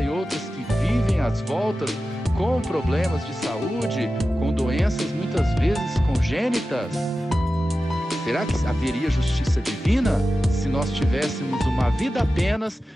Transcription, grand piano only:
0.00 0.73 F5 loud
0.69 0.87 D5 medium
0.89 2.41 D5 medium
5.37 5.77 F5 medium
5.76 7.37 A5 loud
7.31 7.89 B5 loud
7.90 9.03 B5 medium
11.53 11.60 A#5 medium
11.61 12.58 A5 loud

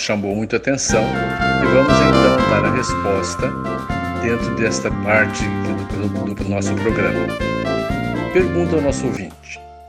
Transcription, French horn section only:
1.16 1.25 A3 medium
1.16 1.25 C4 medium
1.16 1.24 F4 medium
1.65 1.74 A3 medium
1.65 1.74 C4 medium
1.65 1.74 F4 medium
2.15 2.24 A#3 medium
2.15 2.24 C4 medium
2.15 2.24 E4 medium
2.65 2.74 A#3 medium
2.65 2.74 C4 medium
2.65 2.74 E4 medium
3.15 3.24 A3 medium
3.15 3.24 C4 medium
3.15 3.24 F4 medium
3.65 3.74 A3 soft
3.65 3.74 C4 soft
3.65 3.74 F4 soft
4.15 4.24 A3 medium
4.15 4.24 C4 medium
4.15 4.24 F4 medium
4.66 4.74 A3 soft
4.66 4.75 C4 soft
4.66 4.74 F4 soft
5.15 5.24 A#3 medium
5.15 5.24 C4 medium
5.15 5.24 E4 medium
5.65 5.74 A#3 medium
5.65 5.74 C4 medium
5.65 5.74 E4 medium
6.14 6.24 A#3 medium
6.14 6.24 C4 medium
6.14 6.23 E4 medium
6.65 6.74 A#3 medium
6.65 6.74 C4 medium
6.65 6.74 E4 medium
7.14 7.23 A3 medium
7.14 7.23 C4 medium
7.14 7.23 F4 medium
7.64 7.73 A3 medium
7.64 7.73 C4 medium
7.64 7.73 F4 medium
8.14 8.23 F3 medium
8.14 8.24 A#3 medium
8.14 8.23 D4 medium
8.64 8.73 F3 medium
8.64 8.73 A#3 medium
8.64 8.73 D4 medium

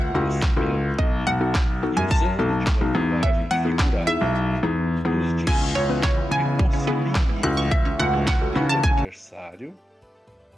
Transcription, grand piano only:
0.14 0.46 C#2 medium
0.56 0.88 C#2 medium
1.27 1.80 B1 medium
1.97 2.29 F#2 medium
2.39 2.71 B1 medium
2.81 2.91 B1 medium
2.95 3.37 E2 loud
3.51 4.04 E2 medium
4.21 4.53 B1 medium
4.63 4.95 E2 medium
5.05 5.37 E2 medium
5.75 6.18 C#2 medium
6.31 7.17 C#3 medium
7.43 7.86 C#2 loud
7.99 8.42 C#2 medium
8.56 9.05 C#3 medium

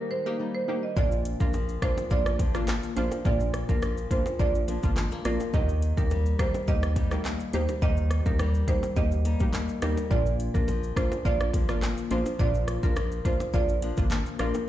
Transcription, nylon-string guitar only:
0.00 0.96 D#3 medium
0.00 0.38 G3 medium
0.00 0.10 A#3 medium
0.00 0.39 D#4 medium
0.11 0.26 G#3 medium
0.26 0.39 A#3 medium
0.39 0.67 G3 medium
0.39 2.40 A#3 medium
0.39 1.03 D#4 medium
0.68 1.03 G3 medium
0.97 3.24 A#2 medium
1.54 2.38 F3 medium
2.40 2.96 F3 medium
2.40 2.68 A#3 medium
2.40 4.68 D4 medium
2.68 4.68 A#3 medium
2.97 3.81 F3 medium
3.25 5.54 A#2 medium
3.82 4.67 F3 medium
4.68 5.24 F3 medium
4.68 4.96 A#3 medium
4.68 5.60 D4 medium
4.97 5.12 G#3 medium
5.12 5.60 A#3 medium
5.25 5.60 F3 medium
5.54 7.81 D#3 medium
6.11 6.95 G3 medium
6.96 7.52 G3 medium
6.96 7.25 A#3 medium
6.96 9.25 D#4 medium
7.25 9.25 A#3 medium
7.53 8.38 G3 medium
7.82 10.11 D#3 medium
8.39 9.24 G3 medium
9.25 9.81 G3 medium
9.25 9.53 A#3 medium
9.25 10.17 D#4 medium
9.53 11.54 A#3 medium
9.82 10.17 G3 medium
10.11 12.38 A#2 medium
10.68 11.52 F3 medium
11.54 12.10 F3 medium
11.54 11.82 A#3 medium
11.54 13.82 D4 medium
11.82 13.83 A#3 medium
12.11 12.95 F3 medium
12.39 14.68 A#2 medium
12.97 13.81 F3 medium
13.82 14.38 F3 medium
13.82 14.10 A#3 medium
13.82 14.68 D4 medium
14.11 14.68 A#3 medium
14.39 14.68 F3 medium

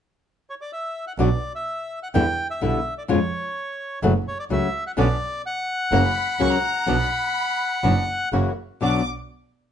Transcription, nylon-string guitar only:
1.19 1.28 B2 medium
1.19 1.28 F#3 medium
1.19 1.28 B3 medium
1.19 1.28 D4 medium
1.19 1.29 F#4 medium
2.14 2.23 B2 medium
2.14 2.23 D3 medium
2.14 2.24 G3 medium
2.14 2.24 B3 medium
2.14 2.24 E4 medium
2.61 2.79 B2 medium
2.61 2.79 D3 medium
2.61 2.79 G3 medium
2.61 2.79 B3 medium
2.61 2.79 E4 medium
3.08 3.18 B2 medium
3.08 3.18 F3 medium
3.08 3.18 G#3 medium
3.08 3.18 C#4 medium
3.08 3.18 F4 medium
4.03 4.12 C#3 medium
4.03 4.12 F#3 medium
4.03 4.12 A3 medium
4.03 4.12 C#4 medium
4.03 4.12 F#4 medium
4.50 4.67 C#3 medium
4.50 4.67 F#3 medium
4.50 4.67 A3 medium
4.50 4.67 C#4 medium
4.50 4.67 F#4 medium
4.97 5.06 B2 medium
4.97 5.06 D3 medium
4.97 5.06 B3 medium
4.97 5.06 C#4 medium
4.97 5.06 F#4 medium
5.92 6.01 C#3 medium
5.92 6.01 F#3 medium
5.92 6.01 A#3 medium
5.92 6.01 C#4 medium
5.92 6.01 F#4 medium
6.39 6.56 C#3 medium
6.39 6.56 F#3 medium
6.39 6.56 A#3 medium
6.39 6.57 C#4 medium
6.39 6.57 F#4 medium
6.87 6.96 B2 medium
6.87 6.96 F#3 medium
6.87 6.96 B3 medium
6.87 6.96 D4 medium
6.87 6.96 F#4 medium
7.83 7.92 B2 medium
7.83 7.92 F#3 medium
7.83 7.93 B3 medium
7.83 7.93 D4 medium
7.83 7.93 F#4 medium
8.32 8.50 C#3 soft
8.32 8.50 E3 medium
8.32 8.50 A#3 medium
8.32 8.50 C#4 medium
8.32 8.50 F#4 medium
8.81 9.00 B2 medium
8.81 9.00 F#3 medium
8.81 9.01 B3 medium
8.81 9.01 D4 medium
8.81 9.01 F#4 medium

